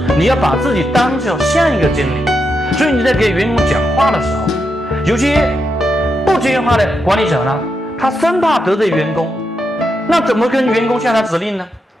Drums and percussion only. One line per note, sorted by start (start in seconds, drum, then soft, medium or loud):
0.09 kick loud
0.09 floor tom loud
0.74 floor tom medium
0.96 snare loud
1.83 kick medium
1.83 floor tom medium
2.49 floor tom medium
2.71 snare loud
2.92 floor tom medium
3.14 kick medium
3.14 floor tom medium
3.58 kick loud
3.58 floor tom loud
4.24 floor tom medium
4.47 snare loud
5.36 kick loud
5.36 floor tom medium
6.03 floor tom medium
6.26 snare medium
6.48 high tom medium
6.70 mid tom medium
6.93 floor tom medium